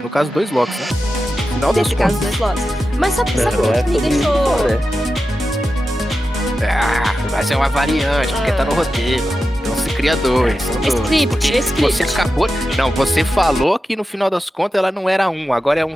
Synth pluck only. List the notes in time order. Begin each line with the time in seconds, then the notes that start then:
0.20 D#3
0.33 G#3
0.56 G#4
0.68 F#3
1.03 G#3
1.15 B3
1.38 G#3
1.51 B3
1.74 G#3
1.86 B3
2.09 G#3
2.22 B3
2.45 G#3
2.57 B3
2.80 G#3
2.92 B3
3.16 G#3
3.27 B3
3.51 G#3
3.63 B3
3.87 G#3
3.98 B3
4.22 G#3
4.34 B3
4.58 G#3
4.69 B3
4.93 G#3
5.05 B3
5.29 G#3
5.40 B3
5.64 G#3
5.76 B3
5.99 G#3
6.11 B3
6.34 G#3
6.47 B3
6.70 G#3
6.82 B3
7.05 G#3
7.18 B3
7.41 G#3
7.52 B3
7.76 G#3
7.88 B3
8.12 G#3
8.23 B3
8.59 G#3
8.71 A#3
8.94 G#3
9.07 A#3
9.30 G#3
9.42 A#3
9.65 G#3
9.78 A#3
10.01 G#3
10.12 A#3
10.36 G#3
10.48 A#3
10.72 G#3
10.83 A#3
11.07 G#3
11.19 A#3
11.43 G#3
11.54 A#3
11.78 G#3
11.90 A#3
12.14 G#3
12.25 B3
12.49 G#3
12.61 B3
12.85 G#3
12.96 B3
13.19 G#3
13.32 B3
13.55 G#3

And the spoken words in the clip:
No caso, dois Locks, né? No final das Nesse caso, contas. dois logs. Mas sabe, sabe o Não, que, é que me sobre um deixou. só, né? Ah, vai ser uma variante, porque tá no Ah. roteiro. Então se cria dois, são É dois. script, porque é script. você acabou. Não, você falou que no final das contas ela não era um, agora é um